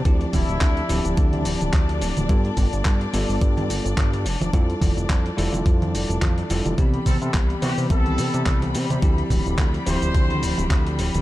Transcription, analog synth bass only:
X:1
M:4/4
L:1/16
Q:"Swing 16ths" 1/4=107
K:Ddor
V:1 name="Analog synth bass" clef=bass
D,, z D,,, D,,, D,, z D,,, D,,, D,,2 D,,, D,,, D,,2 D,,, D,,, | G,, z G,,, G,,, G,, z G,,, G,,, G,,2 G,,, G,,, G,,2 F,,, F,,, | F,, z F,,, F,,, F,, z F,,, F,,, F,,2 F,,, F,,, F,, z F,,, F,,, | C,, z C, C, C,, z C, C, C,,2 C, C, C,,2 C, C, |
D,, z D,,, D,,, D,, z D,,, D,,, D,,2 D,,, D,,, D,,2 D,,, D,,, |]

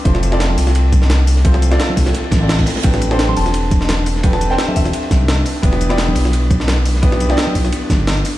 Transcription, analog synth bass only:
X:1
M:4/4
L:1/8
Q:"Swing 16ths" 1/4=172
K:Ephr
V:1 name="Analog synth bass" clef=bass
F,,,3 C,,4- C,,- | C,,2 z C,, z A,,,2 z | A,,,3 E,,,4- E,,,- | E,,,2 z E,,, z C,,2 z |
E,,,3 B,,,4- B,,,- | B,,,2 z B,,, z G,,,2 z |]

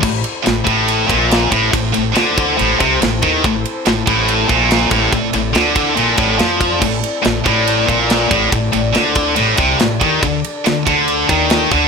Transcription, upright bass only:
X:1
M:4/4
L:1/8
Q:1/4=141
K:Am
V:1 name="Upright bass" clef=bass
A,,, z A,,, A,,,2 _B,,,2 A,,, | A,,, A,,, D,,2 A,,, C,, A,,, ^D,, | A,,, z A,,, A,,,2 _B,,,2 A,,, | A,,, A,,, D,,2 _B,,, A,,, z2 |
A,,, z A,,, A,,,2 _B,,,2 A,,, | A,,, A,,, D,,2 A,,, C,, A,,, ^D,, | D,, z D,, D,,2 ^D,,2 =D,, |]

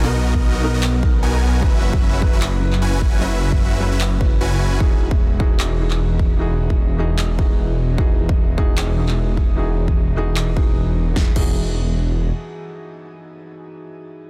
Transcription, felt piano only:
X:1
M:4/4
L:1/8
Q:"Swing 16ths" 1/4=151
K:Elyd
V:1 name="Felt piano"
[B,,B,DA]3 [B,,B,DA]2 [B,,B,DA]3 | [F,CEB]3 [F,CEB]2 [F,CEB]3 | [F,CEB]3 [F,CEB]2 [F,CEB]3 | [E,DFG]3 [E,DFG]2 [E,DFG]3 |
[E,DFG]3 [E,DFG]2 [E,DFG]3 | [E,DFG]3 [E,DFG]2 [E,DFG]3 | [E,DFG]3 [E,DFG]2 [E,DFG]3 | [E,DFG] [E,DFG]6- [E,DFG]- |
[E,DFG]8 |]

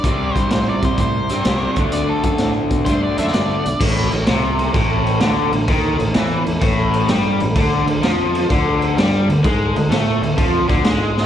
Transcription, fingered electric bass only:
X:1
M:4/4
L:1/8
Q:"Swing" 1/4=128
K:D
V:1 name="Fingered electric bass" clef=bass
=C,, G,, A,, =C, A,, G,, C,, D,, | D,, F,, A,, B,, G,, F,, G,, B,,, | A,,, A,,, =C,,2 A,,,2 D,, A,,, | ^D,, A,,, E,, A,,, A,,,2 G,, A,,, |
D,, D,, =F,,2 D,,2 G,, D,, | ^G,, D,, A,, D,, =F,, D,, G,,2 |]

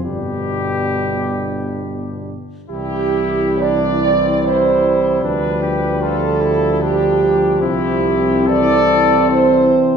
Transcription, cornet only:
X:1
M:3/4
L:1/8
Q:1/4=74
K:C
V:1 name="Cornet"
G4- G z | E2 D C E2 | D G F E D2 | E2 A3 z |]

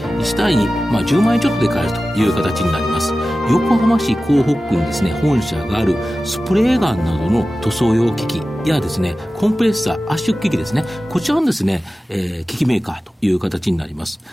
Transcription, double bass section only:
X:1
M:6/8
L:1/8
Q:3/8=53
K:Bb
V:1 name="Double bass section" clef=bass
B,,,3 B,,,3 | E,,3 E,,3 | D,,3 D,,3 | D,,3 D,,3 |
[K:Am] A,,,6 |]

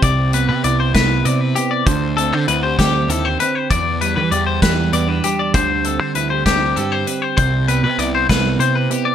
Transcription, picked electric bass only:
X:1
M:6/8
L:1/16
Q:3/8=65
K:C
V:1 name="Picked electric bass" clef=bass
C,,3 C, C,,2 C,,2 C,2 z2 | D,,3 D, D,,2 D,,2 _E,,2 z2 | E,,3 E, E,,2 E,,2 E,,2 z2 | D,,3 D, D,,2 D,,2 G,,2 z2 |
C,,3 C, C,,2 C,,2 C,2 z2 |]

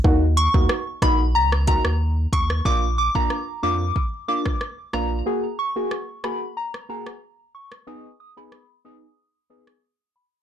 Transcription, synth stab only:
X:1
M:4/4
L:1/16
Q:1/4=92
K:Ebm
V:1 name="Synth stab"
[B,EG] z2 [B,EG] z2 [B,EG] z3 [B,EG] z4 z | [B,=DF] z2 [B,DF] z2 [B,DF] z3 [B,DF] z3 [B,DF]2 | [B,GA] z2 [B,GA] z2 [B,GA] z3 [B,GA] z4 z | [CEA] z2 [CEA] z2 [CEA] z3 [CEA] z4 z |]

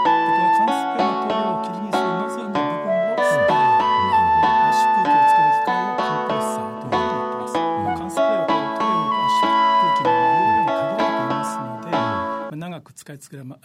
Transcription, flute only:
X:1
M:4/4
L:1/8
Q:"Swing 16ths" 1/4=96
K:A
V:1 name="Flute"
a2 f2 z4 | z e d a b a3 | a2 f2 z4 | z f e b c' b3 |
a2 e2 z4 |]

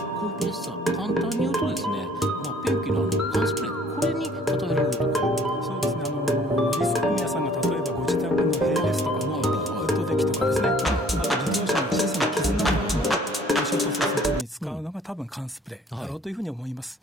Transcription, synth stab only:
X:1
M:4/4
L:1/16
Q:"Swing 16ths" 1/4=133
K:Cm
V:1 name="Synth stab"
[F,CEGAd]3 [F,CEGAB] z3 [F,CEGAB] z [F,CEGAB] [F,CEGAB] z [F,CEGAc] z [A,,CEGe]2- | [A,,CEGe]3 [A,,CEGB] z3 [A,,CEGB] z [A,,CEGB] [A,,CEGB] [A,,CEGB]2 [A,,CEGB] [A,,CEGB] z | z3 [C,EGBd] z3 [C,EGBd] z [C,EGBd] [C,EGBd] z [C,EGBe] z [B,,CFGAg]2- | [B,,CFGAg]3 [B,,CFGAd] z3 [B,,CFGAd] z [B,,CFGAd] [B,,CFGAd] z [B,,CFGAf] z [F,CEGAd]2- |
[F,CEGAd]3 [F,CEGAB] z3 [F,CEGAB] z [F,CEGAB] [F,CEGAB] z [F,CEGAc] z [A,,CEGe]2- | [A,,CEGe]3 [A,,CEGB] z3 [A,,CEGB] z [A,,CEGB] [A,,CEGB] z [A,,CEGc] z [C,EGBf]2- | [C,EGBf]2 z [EGBd] z3 [EGBd] z [EGBd] [EGBd] z [EGBe] z [DGAf]2- | [DGAf]3 [DGAc] z3 [DGAc] z [DGAc] [DGAc] z [DGAd] z [EGAd]2 |]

